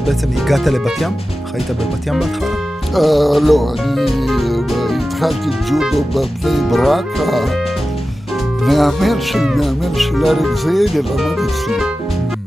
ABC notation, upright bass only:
X:1
M:4/4
L:1/8
Q:"Swing" 1/4=194
K:Fm
V:1 name="Upright bass" clef=bass
B,,,2 D,,2 A,,2 G,,2 | F,,2 =E,,2 _E,,2 G,,2 | F,,2 E,, z D,,2 C,,2 | B,,, z A,,,2 D,,2 E,,2 |
F,,2 G,,2 A,, z E,,2 | F,,2 (3G,, F,, E,, A,,2 E,,2 | F,,2 C,,2 A,,,2 B,,,2 | C,,2 D,,2 B,,,2 C,,2 |
B,,,2 D,,2 A,,2 G,,2 | F,,2 D,, z E,,2 F,, z |]